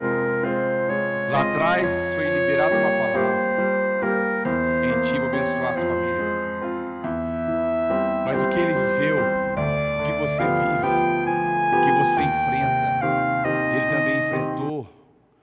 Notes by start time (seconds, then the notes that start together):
Already playing: F2 C3 G#3 C4 F4 A#4
0.43 G#3 C4 F4 C5
0.89 G#3 C#5
1.34 G#3 C4 F4 D#5
1.81 F2 C#5
2.26 F3
2.71 G3 A#3 G4
3.14 G3 A#3 G4 C5
3.58 G3
4.02 G3 A#3 G4 A#4
4.45 E2 C5
4.90 A#3
5.33 C4 G4 C#5
5.76 F2 C5
6.19 G#3
6.61 C4 F4
7.04 E2 E5
7.47 E3
7.89 G3 C4 G4
8.33 G3 C4 G4 C5
8.76 G3
9.17 G3 C4 G4
9.56 D2 D5
9.99 D3
10.39 F3 B3 G4 F5
10.83 F3 B3 G4 G5
11.26 F3 G#5
11.72 F3 B3 G4
12.17 D#2 G5
12.61 C3
13.01 D#3 C4 G4 F5
13.44 D#3 C4 G4 D#5
13.89 D#3
14.32 D#3 C4 G4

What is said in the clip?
Lá atrás foi liberada uma palavra. Em ti vou abençoar as famílias, Abraão. Mas o que ele viveu, o que você vive, o que você enfrenta, ele também enfrentou,